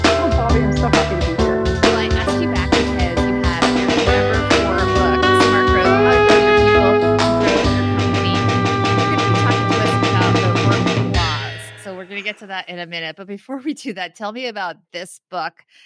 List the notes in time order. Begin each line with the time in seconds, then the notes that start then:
Already playing: E1 C5 E5 G5 C6
0.04 C4 E4 G4 E5, snare, clap, closed hi-hat, tambourine
0.31 C2, kick, closed hi-hat, tambourine
0.49 D2 D3 B3 D4 G4 B4 D5 B5, kick, closed hi-hat, tambourine
0.76 D2, kick, closed hi-hat, tambourine
0.93 D2 E5, snare, clap, closed hi-hat, tambourine
1.21 B1 B4 D5, kick, snare, closed hi-hat, tambourine
1.38 F#1 A3 E4 F#4 C5 E5 F#5 A5, kick, closed hi-hat, tambourine
1.65 E1, kick, closed hi-hat, tambourine
1.75 closed hi-hat
1.82 A3 E4 F#4 C5, snare, clap, closed hi-hat, tambourine
2.10 E1, kick, closed hi-hat, tambourine
2.19 snare
2.27 G1 G2 B3 D4 G4 B4 D5 G5 B5, closed hi-hat, tambourine
2.56 D2, kick, closed hi-hat, tambourine
2.72 D2 B3 D4 G4 D5, snare, clap, closed hi-hat, tambourine
2.87 closed hi-hat
2.99 B1, kick, closed hi-hat, tambourine
3.17 B3 D4 G4 D5, kick, closed hi-hat, tambourine
3.44 B1, kick, closed hi-hat, tambourine
3.53 closed hi-hat
3.62 B3 D4 G4 D5, snare, clap, tambourine
3.76 snare
3.88 F#1, snare, tambourine
3.97 snare
4.06 G1 G2 G3 B3 D4 G4 B4 D5, kick, crash, tambourine
4.33 D4, kick, closed hi-hat, tambourine
4.51 D2 B3 D4 E4 G4 D5, snare, clap, closed hi-hat, tambourine
4.71 F4
4.78 G2 F#4, kick, closed hi-hat, tambourine
4.87 snare
4.95 D2 B3 D4 G4 D5, kick, closed hi-hat, tambourine
5.22 G2 B3 D4 F#4 G4 D5, closed hi-hat, tambourine
5.40 G1 G3 B3 D4 D5, snare, clap, closed hi-hat, tambourine
5.67 E1, kick, closed hi-hat, tambourine
5.76 F#1
5.85 G#1 G#2 G#3 B3 E4 G#4 E5, closed hi-hat, tambourine
6.12 kick, closed hi-hat, tambourine
6.29 B1 B3 E4 G#4 E5, snare, clap, closed hi-hat, tambourine
6.57 G#2, kick, closed hi-hat, tambourine
6.67 snare
6.75 B3 E4 G#4 E5, kick, tambourine
7.01 G#1 B3 E4 G#4 E5, tambourine
7.20 A1 B3 E4 G#4 E5 B5, clap, tambourine
7.47 B1, snare, tambourine
7.55 snare
7.62 G1 G2 G3 B3 D4 G4 D5, kick, crash, tambourine
7.91 floor tom
7.98 snare
8.05 floor tom
8.13 snare
8.23 floor tom
8.34 snare
8.41 floor tom
8.48 snare
8.54 floor tom
8.65 snare
8.75 floor tom
8.84 snare
8.90 floor tom
8.98 snare
9.07 floor tom
9.18 snare
9.27 floor tom
9.34 snare
9.41 floor tom
9.50 snare
9.60 floor tom
9.70 snare
9.77 floor tom
9.85 snare
9.93 floor tom
10.03 snare
10.13 floor tom
10.21 snare
10.27 floor tom
10.35 snare
10.45 floor tom
10.55 snare
10.64 floor tom
10.71 snare
10.77 floor tom
10.86 snare
10.97 floor tom
11.14 kick, crash